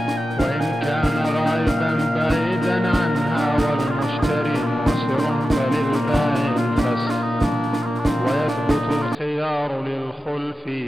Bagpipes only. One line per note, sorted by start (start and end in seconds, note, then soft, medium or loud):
0.00 9.15 A#2 medium
0.00 5.30 A#3 medium
0.00 0.17 G#5 loud
0.17 0.39 G5 medium
0.39 0.60 F5 loud
0.60 0.81 G#5 medium
0.81 1.03 G5 loud
1.03 1.21 F5 loud
1.21 1.46 D#5 loud
1.21 1.25 G5 loud
1.46 1.68 G5 loud
1.68 2.27 F5 loud
2.27 2.32 G5 medium
2.32 3.35 A#4 medium
3.35 3.39 C5 medium
3.39 3.60 D4 medium
3.60 3.88 D#4 medium
3.88 3.99 F4 medium
3.88 3.91 G#4 medium
3.99 4.19 D4 medium
3.99 4.03 G#4 medium
4.19 4.55 F4 medium
4.19 4.23 G#4 medium
4.55 4.63 D4 medium
4.63 4.87 D4 loud
4.63 4.66 F4 loud
4.87 5.15 C4 loud
5.15 5.19 D4 medium
5.19 5.30 C4 medium
5.30 5.45 A#3 medium
5.45 5.52 D4 medium
5.52 5.95 C4 medium
5.95 6.16 A#3 medium
6.16 6.47 D4 loud
6.47 6.58 D#4 loud
6.58 6.79 F4 loud
6.79 7.07 G4 loud
7.07 7.22 F4 loud
7.07 7.11 A#4 loud
7.22 7.44 D#4 loud
7.44 7.82 D4 loud
7.82 7.99 A#3 medium
7.82 7.86 F4 medium
7.99 8.07 D4 medium
8.07 8.49 C4 medium
8.49 8.71 D4 loud
8.71 9.02 D#4 loud
9.02 9.12 F4 loud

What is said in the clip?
وإن كان غائبا بعيدا عنها والمشتري موسر فللبائع الفسخ. ويثبت الخيار للخلف